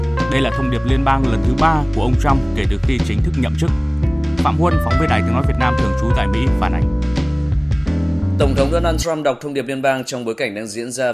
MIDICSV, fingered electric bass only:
0, 0, Header, 1, 2, 480
1, 0, Start_track
1, 0, Tempo, 697674
1, 612, Time_signature, 4, 2, 24, 8
1, 6210, End_track
2, 0, Start_track
2, 0, Title_t, "Fingered electric bass"
2, 0, Program_c, 0, 33
2, 0, Note_on_c, 0, 38, 97
2, 138, Note_off_c, 0, 38, 0
2, 138, Note_on_c, 0, 34, 88
2, 592, Note_off_c, 0, 34, 0
2, 612, Note_on_c, 0, 33, 85
2, 972, Note_off_c, 0, 33, 0
2, 1097, Note_on_c, 0, 31, 86
2, 1586, Note_off_c, 0, 31, 0
2, 1586, Note_on_c, 0, 28, 86
2, 2035, Note_off_c, 0, 28, 0
2, 2057, Note_on_c, 0, 39, 87
2, 2511, Note_off_c, 0, 39, 0
2, 2534, Note_on_c, 0, 38, 95
2, 2989, Note_off_c, 0, 38, 0
2, 3015, Note_on_c, 0, 40, 89
2, 3470, Note_off_c, 0, 40, 0
2, 3495, Note_on_c, 0, 41, 83
2, 3722, Note_off_c, 0, 41, 0
2, 3745, Note_on_c, 0, 38, 86
2, 3967, Note_off_c, 0, 38, 0
2, 3978, Note_on_c, 0, 36, 96
2, 4431, Note_off_c, 0, 36, 0
2, 4450, Note_on_c, 0, 35, 88
2, 4907, Note_off_c, 0, 35, 0
2, 4936, Note_on_c, 0, 38, 80
2, 5390, Note_off_c, 0, 38, 0
2, 5416, Note_on_c, 0, 40, 97
2, 5642, Note_off_c, 0, 40, 0
2, 5655, Note_on_c, 0, 42, 86
2, 5882, Note_off_c, 0, 42, 0
2, 5895, Note_on_c, 0, 34, 96
2, 6210, Note_off_c, 0, 34, 0
2, 6210, End_track
0, 0, End_of_file